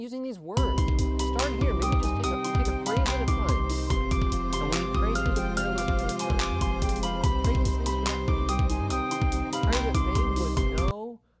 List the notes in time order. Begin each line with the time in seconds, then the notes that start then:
0.57 C2 C3 G3 C4 D#4 C5 B5, kick, closed hi-hat
0.78 C2 D#3 C6, kick, closed hi-hat
0.88 kick
0.99 C2 C3, closed hi-hat
1.19 C3 B5, closed hi-hat
1.40 C3 C6, clap, closed hi-hat
1.61 C2 D#3 D6, kick
1.82 G3 G5 D#6, closed hi-hat
1.92 C2, kick
2.03 D#3 G#5, closed hi-hat
2.13 G2
2.24 C2 C3 G5 D#6, closed hi-hat
2.44 D#3 C6, closed hi-hat
2.55 C2, kick
2.65 C3, closed hi-hat
2.86 C3 F5 B5, closed hi-hat
2.97 C2, kick
3.07 C3 G5 C6, clap, closed hi-hat
3.28 C2 D#3 C6 D6, kick, closed hi-hat
3.49 C2 G3 C6, kick, closed hi-hat
3.69 D#3, open hi-hat
3.90 F1 C3 G#3 F4 C6, kick, closed hi-hat
4.11 F1 F3 D6, kick, closed hi-hat
4.22 kick
4.32 F1 C3, closed hi-hat
4.53 C3 C6, closed hi-hat
4.74 G1 C3 D6, clap, closed hi-hat
4.94 G#1 F3 D#6, kick
5.15 G#3 F5 F6, closed hi-hat
5.26 F1, kick
5.36 F3 G5, closed hi-hat
5.57 C3 F5 F6, closed hi-hat
5.78 F3 D6, closed hi-hat
5.88 F1, kick
5.99 C3, closed hi-hat
6.09 closed hi-hat
6.19 C3 G#5 C6, closed hi-hat
6.30 F1, kick
6.40 C3 D6, clap, closed hi-hat
6.51 F2
6.61 F1 F3 C6, kick, closed hi-hat
6.82 F1 G#3 G5, kick, closed hi-hat
6.89 closed hi-hat
6.96 closed hi-hat
7.03 F3 F5 B5, closed hi-hat
7.23 C2 C3 G3 D#4 B5, kick, closed hi-hat
7.44 C2 D#3 C6, kick, closed hi-hat
7.55 kick
7.65 C2 C3, closed hi-hat
7.86 C3 B5, closed hi-hat
8.06 C3 C6, clap, closed hi-hat
8.28 C2 D#3 D6, kick
8.49 G3 G5 D#6, closed hi-hat
8.59 C2, kick
8.69 D#3 G#5, closed hi-hat
8.80 G2
8.90 C2 C3 G5 D#6, closed hi-hat
9.11 D#3 C6, closed hi-hat
9.22 C2, kick
9.32 C3, closed hi-hat
9.53 C3 F5 B5, closed hi-hat
9.63 C2, kick
9.74 C3 G5 C6, clap, closed hi-hat
9.94 C2 D#3 C6 D6, kick, closed hi-hat
10.15 C2 G3 C6, kick, closed hi-hat
10.36 D#3, open hi-hat
10.57 F1 C3 G#3 C4 F4 C5 C6, kick, closed hi-hat
10.78 F1 F3 D6, kick, closed hi-hat